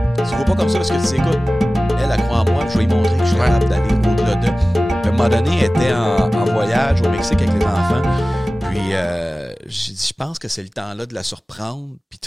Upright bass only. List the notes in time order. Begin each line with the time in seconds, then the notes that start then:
0.04 A#2
0.33 G2
0.47 F2
1.18 C2
1.61 A#1
2.33 F2
2.61 E2
2.75 F2
3.46 C2
3.89 A#1
4.61 F2
4.89 E2
5.04 F2
5.75 A2
6.18 A#2
6.90 F2
7.18 E2
7.33 F2
7.61 F2
8.04 C2
8.48 A#1
9.18 F2
9.47 C2
9.61 A#1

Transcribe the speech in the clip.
Tu le vois pas comme ça parce que tu dis, écoute, elle, elle croit en moi, puis je vais lui montrer que je suis Ouais. capable d'aller au-delà d'eux. Puis à un moment donné, elle était en, en voyage au Mexique avec les enfants. Puis euh, j'ai dit, je pense que c'est le temps-là de la surprendre, puis de